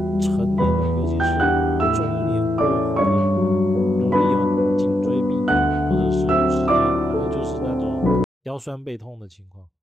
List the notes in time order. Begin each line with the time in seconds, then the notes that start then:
Already playing: E2 E3 G3 B3 F#4 E5 G5 B5 F#6
0.12 G3
0.58 E2 B4 B5
1.03 E3
1.20 G5 G6
1.40 D4 G4 F#5 F#6
1.80 A2 E5 E6
2.21 E3
2.58 C#4 A4 D5 D6
2.96 G2 C#5 C#6
3.37 F#3
3.75 B3
4.12 D4 B4 B5
4.57 B4
5.05 B3
5.48 D2 F#5 F#6
5.90 F#3
6.29 C4 E5 E6
6.68 E4 D5 D6
7.14 A4
7.61 C4
8.02 B1 F#3 B3 D4 B5
8.06 A4 B4